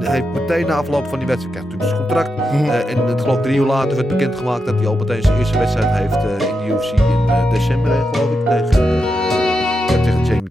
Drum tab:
RD |------|------|------|xxx-x-|
HH |------|------|------|------|
SD |------|------|------|----r-|
BD |------|------|------|o-----|

RD |x-x-x-|------|
HH |------|x-x-x-|
SD |----r-|----r-|
BD |o-----|o-----|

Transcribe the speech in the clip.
hij heeft meteen na afloop van die wedstrijd, krijgt natuurlijk zijn contract. Mhm. Eh, en het geloof drie uur later werd bekendgemaakt dat hij al meteen zijn eerste wedstrijd heeft eh, in de UFC in december, hè, geloof ik. Tegen, ja, tegen Jamie